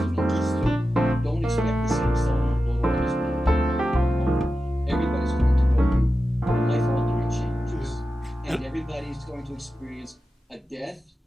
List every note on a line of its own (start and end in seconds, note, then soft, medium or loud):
0.00 0.59 F2 medium
0.18 0.64 D#3 medium
0.18 0.64 G3 medium
0.18 0.64 A3 medium
0.18 0.64 C4 medium
0.63 2.00 A#1 medium
0.63 0.73 D4 medium
0.96 1.09 D3 medium
0.96 1.09 F3 medium
0.96 1.09 A3 medium
0.96 1.09 C4 medium
1.44 1.57 A#3 medium
1.58 1.87 A3 medium
1.90 2.49 D3 medium
1.90 2.49 F3 medium
1.90 3.27 A#3 medium
1.90 2.49 D4 medium
1.90 2.49 A4 medium
2.03 2.94 A#1 medium
2.83 3.43 F3 medium
2.83 3.43 C4 medium
2.83 3.43 D4 medium
2.83 3.43 A4 medium
2.98 3.42 C#2 medium
3.46 3.92 D2 medium
3.46 4.20 D3 medium
3.46 4.20 F3 soft
3.46 4.20 A3 soft
3.46 4.20 C4 medium
3.46 3.76 A4 medium
3.79 3.94 G4 medium
3.93 4.40 C2 medium
3.93 5.90 F4 medium
4.26 4.40 D#3 medium
4.26 4.40 F3 medium
4.26 4.40 G#3 medium
4.26 4.40 A#3 medium
4.41 4.89 C#2 medium
4.90 5.39 D2 medium
4.90 5.70 D3 medium
4.90 5.70 F3 medium
4.90 5.70 A3 soft
4.90 5.70 B3 medium
5.40 5.91 C2 medium
5.78 5.92 D#3 medium
5.78 5.92 F#3 soft
5.78 5.93 A3 soft
5.78 5.92 C#4 medium
5.92 6.45 B1 medium
6.42 10.00 A#2 medium
6.42 10.04 F3 medium
6.47 10.01 A#1 medium
6.47 10.08 A3 medium
6.47 10.03 F4 medium
6.54 10.12 D4 medium